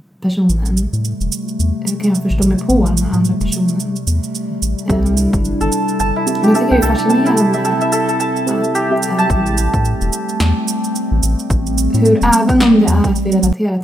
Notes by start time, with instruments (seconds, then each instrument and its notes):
0.49 analog synth bass A1, ambient pad C3 G3 A3, shaker
0.66 shaker
0.77 shaker
0.93 analog synth bass A2, shaker
1.05 shaker
1.20 analog synth bass E1, shaker
1.32 shaker
1.48 shaker
1.59 analog synth bass E2, shaker
1.87 shaker
2.03 shaker
2.15 shaker
2.30 analog synth bass A1
2.42 analog synth bass A1, shaker
2.58 shaker
2.69 analog synth bass A1, shaker
2.86 shaker
2.97 shaker
3.13 analog synth bass A2, shaker
3.25 shaker
3.41 analog synth bass E1, shaker
3.52 shaker
3.68 shaker
3.80 shaker
3.96 shaker
4.07 analog synth bass E2, shaker
4.23 shaker
4.35 shaker
4.62 analog synth bass A1, shaker
4.78 shaker
4.88 analog synth bass C2, ambient pad C3 D4 E4, synth stab C4 G4 A4, kick, shaker
4.92 synth stab E5
5.06 shaker
5.17 shaker
5.33 analog synth bass G1, kick, shaker
5.45 shaker
5.61 analog synth bass G1, santur A4, shaker
5.72 shaker
5.88 shaker
6.00 analog synth bass G1, santur A5, shaker
6.16 santur E4
6.26 synth stab C4 G4 A4 E5, shaker
6.43 santur G4, shaker
6.54 synth stab C4 G4 A4 E5, santur A4, shaker
6.71 analog synth bass C2, santur G5
6.82 analog synth bass C2, santur A4, shaker
6.98 shaker
7.08 synth stab C4 G4 A4, ambient pad C4, santur A5, shaker
7.12 synth stab E5
7.26 santur E4, shaker
7.37 shaker
7.53 santur E5, shaker
7.65 santur A4, shaker
7.81 santur E5, shaker
7.92 santur A4, shaker
8.09 santur A4, shaker
8.20 santur A5, shaker
8.36 shaker
8.46 synth stab C4 G4 A4 E5, shaker
8.64 shaker
8.75 santur G4, shaker
8.90 synth stab C4 G4 A4 E5
9.03 shaker
9.18 santur A5, shaker
9.30 analog synth bass A1, ambient pad G3 A3 C4, kick, shaker
9.46 shaker
9.57 shaker
9.74 analog synth bass A2, kick, shaker
9.85 shaker
10.01 analog synth bass E1, shaker
10.13 shaker
10.29 shaker
10.40 analog synth bass E2, snare, shaker
10.68 shaker
10.84 shaker
10.95 shaker
11.11 analog synth bass A1
11.23 analog synth bass A1, shaker
11.39 shaker
11.50 analog synth bass A1, kick, shaker
11.66 shaker
11.78 shaker
11.94 analog synth bass A2, shaker
12.05 shaker
12.21 analog synth bass E1, shaker
12.33 shaker
12.49 kick, shaker
12.60 snare, shaker
12.88 analog synth bass E2, shaker
13.04 kick, shaker
13.16 shaker
13.32 shaker
13.43 analog synth bass A1, shaker